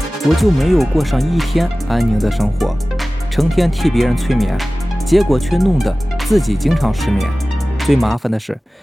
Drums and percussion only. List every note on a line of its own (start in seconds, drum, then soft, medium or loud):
0.00 closed hi-hat medium
0.20 closed hi-hat medium
0.40 kick loud
0.40 closed hi-hat medium
0.60 closed hi-hat medium
0.80 closed hi-hat medium
1.00 closed hi-hat medium
1.20 closed hi-hat medium
1.40 clap medium
1.40 closed hi-hat medium
1.60 closed hi-hat medium
1.80 closed hi-hat medium
2.00 closed hi-hat medium
2.20 closed hi-hat medium
2.40 closed hi-hat medium
2.60 closed hi-hat medium
2.80 closed hi-hat medium
3.00 clap medium
3.00 closed hi-hat medium
3.20 closed hi-hat medium
3.40 closed hi-hat medium
3.60 closed hi-hat medium
3.80 closed hi-hat medium
4.00 closed hi-hat medium
4.20 closed hi-hat medium
4.40 closed hi-hat medium
4.60 clap medium
4.60 closed hi-hat medium
4.80 closed hi-hat medium
5.00 closed hi-hat medium
5.20 closed hi-hat medium
5.40 closed hi-hat medium
5.60 closed hi-hat medium
5.80 closed hi-hat medium
6.00 closed hi-hat medium
6.20 clap medium
6.20 closed hi-hat medium
6.40 closed hi-hat medium
6.60 closed hi-hat medium
6.80 closed hi-hat medium
7.00 closed hi-hat medium
7.20 closed hi-hat medium
7.40 closed hi-hat medium
7.60 closed hi-hat medium
7.80 clap medium
7.80 closed hi-hat medium
8.00 closed hi-hat medium